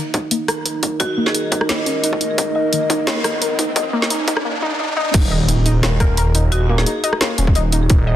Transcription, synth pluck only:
Already playing: D#3
0.14 D#4
0.31 A#3
0.48 A#4
0.66 A#4
0.83 D#4
1.00 D#5
1.17 A#3
1.35 D#4
1.52 D#4
1.69 A#3
1.86 C#4
2.04 D#4
2.21 D#4
2.38 D#4
2.55 D#5
2.73 D#3
2.90 D#4
3.07 A#3
3.24 A#4
3.42 A#4
3.59 D#4
3.76 D#5
3.93 A#3
4.11 D#4
4.28 D#4
4.45 A#3
4.62 D#4
4.79 D#4
4.97 D#4
5.14 D#4
5.31 D#5
5.49 D#3
5.66 D#4
5.83 A#3
6.00 A#4
6.18 A#4
6.35 D#4
6.52 D#5
6.69 A#3
6.87 D#4
7.04 D#4
7.21 A#3
7.38 C#4
7.55 D#4
7.73 D#4
7.90 D#4
8.07 D#5

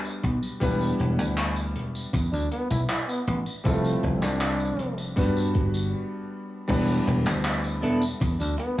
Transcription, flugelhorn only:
2.33 D4
2.51 B3
2.70 E4
2.89 E4
3.08 B3
3.27 B3
3.65 A3
4.22 D4
8.40 D4
8.59 B3

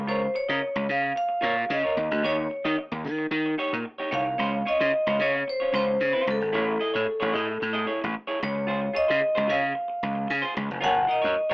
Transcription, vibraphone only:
0.09 C5
0.36 C#5
0.91 F5
1.17 F5
1.72 D#5
2.26 C#5
4.14 F5
4.68 D#5
5.22 C#5
5.49 C5
5.76 C5
6.31 A4
8.44 C#5
8.96 D#5
9.50 F5
10.30 G#5
10.84 F#5
11.11 D#5

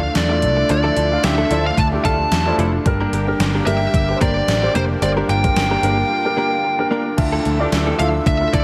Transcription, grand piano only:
Already playing: D3 A3 D4 E4 F4 C5 D5
0.30 A3 D4 E4 F4 E5
0.69 D3 A3 D4 E4 F4 D5
1.12 A3 D4 E4 F4 F5
1.51 A3 D4 E4 F4 D5
1.92 A3 D4 E4 F4 G4
2.46 A3 D4 E4 F4 D5
2.86 G2 D4 G4 A#4
3.27 D4 G4 A#4
3.66 D4 G4 A#4
4.09 D4 G4 B4
4.16 C5
4.62 D4 G4 C5
5.02 G2 D4 G4 C5
5.43 D4 G4 A#4
5.83 D4 G4 A#4
6.25 D4 G4 A#4
6.79 D4 G4 A#4
7.17 D3 D4 E4 F4 A4 E5
7.59 D4 E4 F4 A4 D5
7.98 D4 E4 F4 A4 E5
8.41 D4 E4 F4 A4 E5

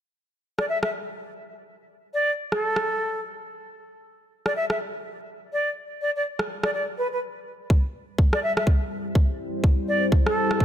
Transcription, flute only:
0.59 D5
0.68 E5
0.83 E5
2.13 D5
2.52 A4
4.46 D5
4.56 E5
4.70 E5
5.52 D5
6.01 D5
6.15 D5
6.63 D5
6.73 D5
6.98 B4
7.12 B4
8.33 D5
8.43 E5
8.57 E5
9.88 D5
10.27 A4

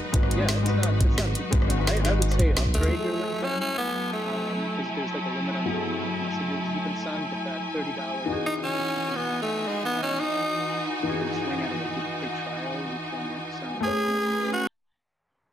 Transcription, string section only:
Already playing: F#3 D#4 F#4 B4
2.91 F#3 A3 E4 G#5
8.29 E3 D#4 F#4
13.84 A3 C#4 G#4 B4

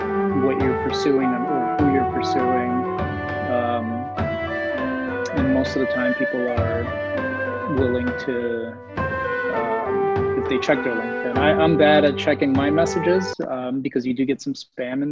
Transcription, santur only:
Already playing: A4 B4
0.01 G4
0.09 G4
0.16 G4
0.23 G4
0.31 G4
0.39 G4
0.47 G4
0.61 A4
0.83 A4
0.91 G4
1.20 F#4
1.80 F#4
1.87 F#4
1.95 F#4
2.03 F#4
2.10 F#4
2.18 F#4
2.26 F#4
2.34 E4
2.41 F#4
2.85 C5
2.99 D5
4.17 E5
4.47 D5
4.78 C5
5.08 B4
5.39 D5
6.57 E5
6.87 D5
7.17 C5
7.25 C5
7.31 C5
7.40 C5
7.46 C5
7.53 C5
7.61 C5
7.76 B4
8.97 C5
9.04 C5
9.11 C5
9.18 C5
9.25 C5
9.33 C5
9.41 C5
9.56 A4
9.86 G4
9.94 G4
10.02 G4
10.08 G4
10.16 G4
10.24 G4
10.67 A4
10.74 B4
11.36 G4
12.55 G4
12.78 B4
12.85 A4
13.16 B4

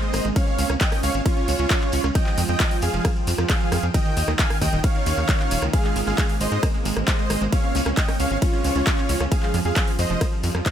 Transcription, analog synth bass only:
0.14 G#1
0.25 G#1
0.58 C#2
0.70 C#2
1.03 C#2
1.14 G#1
1.48 C#2
1.59 C#2
1.93 C#2
2.04 C#2
2.38 F2
2.49 F2
2.82 F2
2.94 F1
3.27 F2
3.38 F2
3.72 F2
3.83 F2
4.17 D#2
4.28 D#2
4.62 D#2
4.73 D#1
5.06 D#2
5.18 D#2
5.51 D#1
5.62 C#2
5.96 G#1
6.07 G#1
6.41 G#1
6.52 G#2
6.85 G#1
6.97 G#1
7.30 G#1
7.41 G#1
7.75 C#2
7.86 C#2
8.20 C#2
8.31 G#1
8.64 C#2
8.76 C#2
9.09 C#2
9.20 C#2
9.54 F2
9.65 F2
9.99 F2
10.10 F1
10.43 F2
10.55 F2

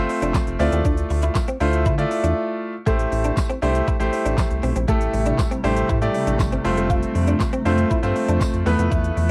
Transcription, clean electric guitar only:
0.10 muted clean electric guitar stroke
0.22 D4
0.35 muted clean electric guitar stroke
0.60 C4
0.73 C4
0.85 D4
1.10 muted clean electric guitar stroke
1.23 E4
1.36 muted clean electric guitar stroke
1.48 C4
1.61 D4
1.86 E4
2.11 muted clean electric guitar stroke
2.24 D4
2.87 A3
3.12 muted clean electric guitar stroke
3.25 D4
3.37 muted clean electric guitar stroke
3.50 C4
3.62 D4
3.88 E4
4.13 muted clean electric guitar stroke
4.25 D4
4.38 muted clean electric guitar stroke
4.63 C4
4.76 C4
4.88 A3
5.13 muted clean electric guitar stroke
5.26 D4
5.39 muted clean electric guitar stroke
5.51 C4
5.64 D4
5.89 E4
6.15 muted clean electric guitar stroke
6.27 D4
6.52 C4
6.65 muted clean electric guitar stroke
6.77 A3
6.90 F4
7.15 muted clean electric guitar stroke
7.28 D4
7.40 muted clean electric guitar stroke
7.53 C4
7.66 D4
7.91 E4
8.16 muted clean electric guitar stroke
8.29 D4
8.41 muted clean electric guitar stroke
8.66 B3
8.79 B3
8.92 E4
9.17 muted clean electric guitar stroke

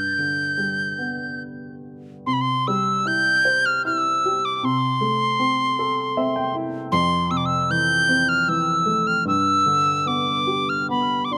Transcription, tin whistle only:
Already playing: G6
2.26 C6
2.33 B5
2.41 C6
2.67 E6
3.07 G6
3.66 F6
3.86 E6
4.45 D6
4.56 D6
4.65 C6
6.92 C6
7.31 E6
7.37 D6
7.46 E6
7.71 G6
8.29 F6
8.49 E6
9.07 F6
9.28 E6
10.07 D6
10.69 F6
10.90 B5
11.25 D6
11.33 C6

